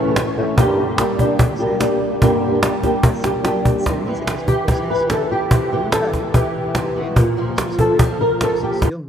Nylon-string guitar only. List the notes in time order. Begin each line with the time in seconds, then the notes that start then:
Already playing: A2 C#3 E3 A3 C#4 A4
0.16 muted nylon-string guitar stroke
0.37 E3 A3 C#4 A4
0.57 G2 D3 G3 A#3 D4 G4
0.98 G3 A#3 D4 G4
1.18 G3 A#3 D4 G4
1.39 muted nylon-string guitar stroke
1.59 G3 A#3 D4 G4
1.80 G3 A#3 D4 G4
2.21 G2 D3 G3 A#3 D4 G4
2.62 G3 A#3 D4 G4
2.83 G3 A#3 D4 G4
3.04 muted nylon-string guitar stroke
3.24 G3 A#3 D4 G4
3.45 G3 A#3 D4 G4
3.86 C3
4.07 E3
4.48 G4
4.68 E3
4.90 B4
5.10 A4
5.31 G4
5.51 C3
5.72 E3 G4
5.92 A4
6.34 E3 G4
6.75 C3
6.96 B2
7.17 A#2
7.37 F3
7.79 A4
7.99 F3
8.21 A#4
8.43 A4
8.63 G4
8.82 A#2 F4